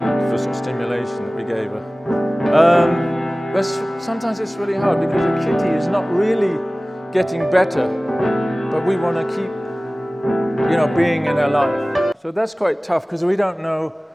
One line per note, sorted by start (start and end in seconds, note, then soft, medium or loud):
0.00 0.99 C3 medium
0.00 1.00 G3 medium
0.00 1.01 A3 medium
0.05 1.02 B3 medium
0.05 1.02 D4 medium
2.06 2.33 C3 medium
2.06 2.34 G3 medium
2.06 2.34 A3 medium
2.10 2.35 B3 medium
2.10 2.36 D4 medium
2.40 2.67 C3 medium
2.40 2.68 G3 medium
2.40 2.68 A3 medium
2.44 2.69 B3 medium
2.44 2.70 D4 loud
2.73 3.72 C3 loud
2.73 3.73 E3 medium
2.73 3.74 G3 medium
2.78 3.74 B3 medium
2.78 3.75 E4 medium
4.78 5.05 C3 medium
4.78 5.06 E3 medium
4.78 5.07 G3 medium
4.83 5.08 B3 medium
4.83 5.08 D4 medium
5.12 5.39 C3 medium
5.12 5.40 E3 medium
5.12 5.41 G3 medium
5.17 5.42 B3 medium
5.17 5.42 E4 loud
5.47 6.45 C3 medium
5.47 6.46 G3 medium
5.47 6.47 A3 medium
5.51 6.47 B3 medium
5.51 6.48 D4 medium
7.19 7.39 G4 soft
7.19 7.39 E5 medium
7.40 7.53 D5 medium
7.55 7.74 E4 medium
7.55 7.73 C5 medium
7.74 8.07 C4 medium
7.74 8.06 A4 medium
8.08 8.22 B3 medium
8.08 8.40 G4 medium
8.19 8.28 B2 medium
8.19 9.18 G3 medium
8.19 9.19 A3 medium
8.24 9.21 C3 medium
8.24 9.20 B3 medium
8.24 9.21 E4 medium
10.23 10.51 C3 medium
10.23 10.51 G3 medium
10.23 10.52 A3 medium
10.28 10.53 B3 medium
10.28 10.54 E4 medium
10.58 10.85 C3 medium
10.58 10.86 G3 medium
10.58 10.86 A3 medium
10.62 10.87 B3 medium
10.62 10.88 G4 medium
10.94 11.42 A2 medium
10.94 11.42 G3 soft
10.94 11.42 C4 medium
11.27 11.60 D4 medium
11.27 11.63 B4 medium
11.61 11.71 E4 medium
11.61 11.69 C5 medium
11.95 12.12 F4 medium
11.95 12.12 D5 loud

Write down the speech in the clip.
for sort of stimulation that we gave her. Um, sometimes it's really hard because a kitty is not really getting better, but we want to keep you know, being in her life. So that's quite tough because we don't know.